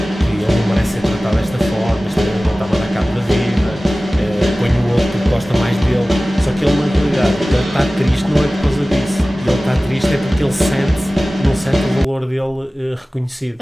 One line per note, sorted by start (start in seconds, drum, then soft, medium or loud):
0.10 snare soft
0.16 snare soft
0.21 kick loud
0.21 snare soft
0.38 snare soft
0.49 kick medium
0.49 snare loud
0.49 hi-hat pedal medium
0.66 snare soft
0.71 snare soft
0.76 kick loud
0.76 snare soft
0.94 snare soft
1.04 kick medium
1.04 snare loud
1.04 hi-hat pedal medium
1.22 snare soft
1.27 snare soft
1.33 kick loud
1.33 snare soft
1.50 snare soft
1.61 kick medium
1.61 snare loud
1.61 hi-hat pedal medium
1.78 snare soft
1.83 snare soft
1.89 kick loud
1.89 snare soft
2.07 snare soft
2.12 snare soft
2.17 kick medium
2.17 snare loud
2.17 hi-hat pedal medium
2.34 snare soft
2.45 kick loud
2.45 snare soft
2.62 snare soft
2.73 kick medium
2.73 snare loud
2.73 hi-hat pedal medium
2.91 snare soft
2.96 snare soft
3.01 kick loud
3.01 snare soft
3.19 snare soft
3.25 snare soft
3.29 kick medium
3.29 snare loud
3.29 hi-hat pedal medium
3.47 snare soft
3.52 snare soft
3.57 kick loud
3.57 snare soft
3.75 snare soft
3.85 kick medium
3.85 snare loud
3.85 hi-hat pedal medium
4.03 snare soft
4.08 snare soft
4.13 kick loud
4.13 snare soft
4.31 snare soft
4.36 snare soft
4.41 kick medium
4.41 snare loud
4.41 hi-hat pedal medium
4.59 snare soft
4.69 kick loud
4.69 snare soft
4.87 snare soft
4.98 kick medium
4.98 snare loud
4.98 hi-hat pedal medium
5.15 snare soft
5.21 snare soft
5.26 kick loud
5.26 snare soft
5.43 snare soft
5.54 kick medium
5.54 snare loud
5.54 hi-hat pedal medium
5.71 snare soft
5.77 snare soft
5.82 kick loud
5.82 snare soft
6.00 snare soft
6.10 kick medium
6.10 snare loud
6.10 hi-hat pedal medium
6.27 snare soft
6.32 snare soft
6.38 kick loud
6.38 snare soft
6.56 snare soft
6.67 kick medium
6.67 snare loud
6.67 hi-hat pedal medium
6.84 snare soft
6.90 snare soft
6.94 kick loud
6.94 snare medium
7.12 snare medium
7.23 kick medium
7.23 snare loud
7.23 hi-hat pedal medium
7.41 snare medium
7.51 kick loud
7.51 snare soft
7.51 crash loud
7.69 snare soft
7.79 kick medium
7.79 snare loud
7.79 hi-hat pedal medium
7.97 snare soft
8.02 snare soft
8.08 kick loud
8.08 snare soft
8.25 snare soft
8.35 kick loud
8.35 snare loud
8.35 hi-hat pedal medium
8.53 snare soft
8.58 snare soft
8.63 kick loud
8.63 snare soft
8.81 snare soft
8.91 kick medium
8.91 snare loud
8.91 hi-hat pedal medium
9.09 snare soft
9.14 snare soft
9.19 kick loud
9.19 snare soft
9.37 snare soft
9.48 kick medium
9.48 snare loud
9.48 hi-hat pedal loud
9.65 snare soft
9.71 snare soft
9.76 kick loud
9.76 snare soft
9.93 snare soft
10.04 kick medium
10.04 snare loud
10.04 hi-hat pedal medium
10.21 snare soft
10.27 snare soft
10.32 kick loud
10.32 snare soft
10.49 snare soft
10.60 kick medium
10.60 snare loud
10.60 hi-hat pedal loud
10.78 snare soft
10.83 snare soft
10.88 kick loud
10.88 snare soft
11.06 snare soft
11.17 kick medium
11.17 snare loud
11.17 hi-hat pedal medium
11.34 snare soft
11.45 kick loud
11.45 snare soft
11.63 snare soft
11.73 kick loud
11.73 snare loud
11.73 hi-hat pedal medium
11.91 snare soft
11.96 snare soft
12.01 kick loud
12.01 snare soft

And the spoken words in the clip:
que ele não merece ser tratado desta forma, este treinador está-me a dar cabo da vida, uh, põe o outro porque gosta mais dele. Só que ele, na realidade, ele está triste não é por causa disso. Ele está triste é porque ele sente não sente o valor dele uh, reconhecido.